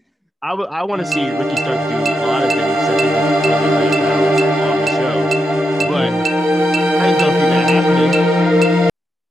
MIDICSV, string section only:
0, 0, Header, 1, 2, 480
1, 0, Start_track
1, 0, Key_signature, -3, "major"
1, 0, Tempo, 625000
1, 723, Time_signature, 4, 2, 24, 8
1, 6834, End_track
2, 0, Start_track
2, 0, Title_t, "String section"
2, 0, Program_c, 0, 48
2, 723, Note_on_c, 0, 67, 62
2, 725, Note_on_c, 0, 51, 70
2, 725, Note_on_c, 0, 62, 61
2, 725, Note_on_c, 0, 77, 73
2, 4532, Note_off_c, 0, 67, 0
2, 4533, Note_off_c, 0, 51, 0
2, 4534, Note_off_c, 0, 62, 0
2, 4534, Note_off_c, 0, 77, 0
2, 4556, Note_on_c, 0, 70, 64
2, 4559, Note_on_c, 0, 63, 64
2, 4560, Note_on_c, 0, 79, 73
2, 4562, Note_on_c, 0, 53, 68
2, 6463, Note_off_c, 0, 79, 0
2, 6479, Note_on_c, 0, 77, 80
2, 6834, Note_off_c, 0, 53, 0
2, 6834, Note_off_c, 0, 63, 0
2, 6834, Note_off_c, 0, 70, 0
2, 6834, Note_off_c, 0, 77, 0
2, 6834, End_track
0, 0, End_of_file